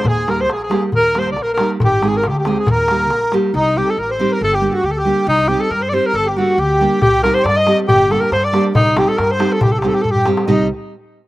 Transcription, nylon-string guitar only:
X:1
M:2/4
L:1/8
Q:1/4=138
K:none
V:1 name="Nylon-string guitar"
z [G,_B,_EG] z [G,B,EG] | z [G,_B,_EG] z [G,B,EG] | z [_A,C_E_A] z [A,CEA] | z [G,_B,_EG] z [G,B,EG] |
z [G,C_EG] z [G,CEG] | z [G,_B,DG] z [G,B,DG] | z [G,C_EG] z [G,CEG] | z [G,_B,DG] z [G,B,DG] |
z [G,C_EG] z [G,CEG] | z [G,_B,DG] z [G,B,DG] | z [G,C_EG] z [G,CEG] | z [G,C_EG] z [G,CEG] |
[G,C_EG] z3 |]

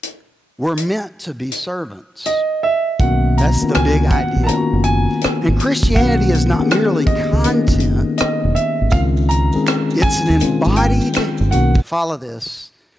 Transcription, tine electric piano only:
X:1
M:4/4
L:1/16
Q:"Swing 16ths" 1/4=81
K:B
V:1 name="Tine electric piano"
z16 | [D,A,B,CF]2 z [D,A,B,C^EF]4 z [D,A,B,CEF]6 z2 | [D,A,B,CF]2 z [D,A,B,C=G^G]4 z [D,A,B,CD]6 z2 | [D,G,^B,C^E]2 z [D,G,B,CG]4 z [D,G,B,CE]6 [D,A,=B,CF]2 |]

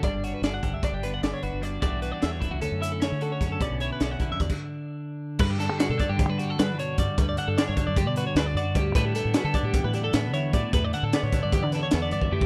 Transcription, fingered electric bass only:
X:1
M:9/8
L:1/16
Q:3/8=101
K:Glyd
V:1 name="Fingered electric bass" clef=bass
G,,, G,,,2 z G,,,2 G,,, D,,2 G,,,3 G,,, z G,,, G,,,3 | E,,, B,,,2 z E,,2 E,,, C,, D,, F,,4 D,3 F,,2 | B,,, B,,,2 z B,,,2 B,,, F,, E,, z8 z | G,,3 G, z B,, z G,,2 G,3 G,2 B,,2 G,, z |
D,,2 z G,, z G,,2 F,,2 B,,2 z D,,2 F,,2 D,,2 | A,,3 A,, z D, z A,,2 A,,3 A,,2 D,2 A,, z | E,,2 z A,, z A,,2 G,,2 D,2 z E,,2 G,,2 F,,2 |]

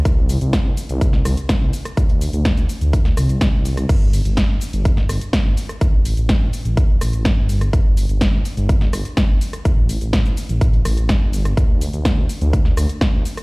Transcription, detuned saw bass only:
X:1
M:4/4
L:1/16
Q:1/4=125
K:C
V:1 name="Detuned saw bass" clef=bass
C,,3 C,,3 z C,,3 C,, z2 C,, z2 | D,,3 D,,3 z D,,3 C,,3 C,,3 | G,,,3 G,,,3 z G,,,3 G,,, z2 G,,, z2 | A,,,3 A,,,3 z A,,,3 A,,,3 G,,,3 |
G,,,3 G,,,3 z G,,,3 G,,, z2 G,,, z2 | A,,,3 A,,,3 z A,,,3 A,,,3 G,,,3 | D,,3 D,,3 z D,,3 D,, z2 D,, z2 |]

